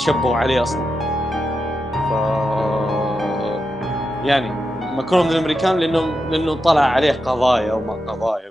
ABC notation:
X:1
M:3/4
L:1/8
Q:1/4=93
K:D#phr
V:1 name="Grand piano"
a3 g =g2 | a3 g =g2 | g3 f e c | B2 A3 z |]
V:2 name="Grand piano" clef=bass
[D,,,D,,]2 [=G,A,D]2 [G,A,D]2 | [C,,,C,,]2 [=G,A,D]2 [G,A,D]2 | [B,,,,B,,,]2 [G,B,D]2 [C,,,C,,A,E]2 | [D,,,D,,]2 [=G,A,D]2 [G,A,D]2 |]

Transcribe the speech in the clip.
شبوا عليه أصلا. ف يعني مكروه من الأمريكان لأنه لأنه طلع عليه قضايا وما قضايا